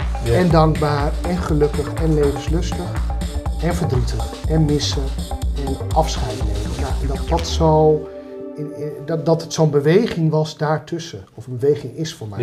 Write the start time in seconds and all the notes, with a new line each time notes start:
Already playing: C4 D4 G4 A4 D5
0.01 D3, kick, snare, clap, closed hi-hat, open hi-hat
0.14 snare, cowbell
0.26 D2, open hi-hat, tambourine
0.39 cross-stick, snare, closed hi-hat
0.50 G2, kick, closed hi-hat, tambourine, cowbell
0.64 A2
0.75 C2, snare, open hi-hat, tambourine
0.88 A2, snare, closed hi-hat, cowbell
0.99 D3, kick, snare, clap, closed hi-hat, tambourine
1.12 snare
1.24 D2, snare, open hi-hat, tambourine, cowbell
1.37 D2, closed hi-hat
1.49 D2, kick, closed hi-hat, tambourine
1.62 snare, cowbell
1.74 D#2, snare, open hi-hat, tambourine
1.87 A2, cross-stick, closed hi-hat
1.97 D3, kick, snare, clap, closed hi-hat, tambourine, cowbell
2.11 closed hi-hat
2.23 D2, snare, clap, open hi-hat, tambourine
2.36 cross-stick, closed hi-hat, cowbell
2.47 G2, kick, closed hi-hat, tambourine
2.60 A2
2.72 C2, snare, open hi-hat, tambourine, cowbell
2.85 A2, open hi-hat
2.96 D3, kick, snare, clap, tambourine
3.10 kick, cowbell
3.21 D2, snare, open hi-hat, tambourine
3.34 D2, closed hi-hat
3.46 C2 C4, kick, closed hi-hat, tambourine, cowbell
3.58 snare
3.70 D2, snare, open hi-hat, tambourine
3.83 G2, cross-stick, closed hi-hat, cowbell
3.94 C3, kick, snare, clap, closed hi-hat, open hi-hat
4.08 snare
4.19 C2, open hi-hat, tambourine, cowbell
4.32 cross-stick, snare, closed hi-hat
4.38 G4
4.44 F2, kick, closed hi-hat, tambourine
4.57 G2, cowbell
4.68 A#1, snare, open hi-hat, tambourine
4.82 G2, snare, closed hi-hat
4.93 C3, kick, snare, clap, tambourine, cowbell
5.06 snare
5.18 C2, snare, open hi-hat, tambourine
5.31 C2, closed hi-hat, cowbell
5.42 C2, kick, closed hi-hat, tambourine
5.55 snare
5.67 D2, snare, open hi-hat, tambourine, cowbell
5.80 G2, cross-stick, closed hi-hat
5.91 C3, kick, snare, clap, tambourine
6.05 closed hi-hat, cowbell
6.16 C2, snare, clap, open hi-hat
6.29 cross-stick, snare, closed hi-hat, open hi-hat
6.40 F2, kick, snare, open hi-hat, cowbell
6.54 G2, snare, open hi-hat
6.65 C2, snare, open hi-hat
6.72 snare, open hi-hat
6.78 D2, snare, open hi-hat, cowbell
6.84 snare, open hi-hat
6.90 A#1, kick, snare, clap, tambourine
7.03 C2, kick
7.14 C2, snare, open hi-hat, tambourine, cowbell
7.28 C2, closed hi-hat
7.39 D2 D4, snare, clap, floor tom
7.47 A4
7.54 D5